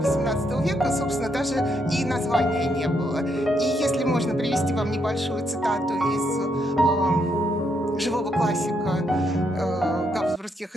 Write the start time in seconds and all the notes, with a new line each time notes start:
0.04 C#2 C#5
0.33 G#2
0.58 F3
0.80 C#4 F5
1.10 G#4
1.33 C#4
1.57 G#2 F#5
1.85 F3
2.11 G#2
2.34 F2 F5
2.61 C#3
2.86 F3
3.11 C#4
3.36 G#4
3.46 D#5
3.61 C#4
3.82 C#3 C#5
4.08 F3
4.31 C#3
4.52 F#2 F#5
4.79 C#3
5.04 A#3
5.30 C#4
5.54 F#4
5.62 A#5
5.78 C#4
6.01 C#3 C#6
6.29 A#3
6.54 C#3
6.76 F2 A#5
7.09 F3
7.33 G#3
7.59 C#4
7.83 G#4
8.11 C#4
8.33 F3 G#5
8.61 G#3
8.86 F3
9.08 F#2 F#5
9.35 F#3
9.58 A#3
9.82 D#4 F5
10.12 F#4
10.22 D#5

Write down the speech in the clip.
XVIII века, собственно, даже и названия не было. И если можно привести вам небольшую цитату из э, живого классика э, габсбургских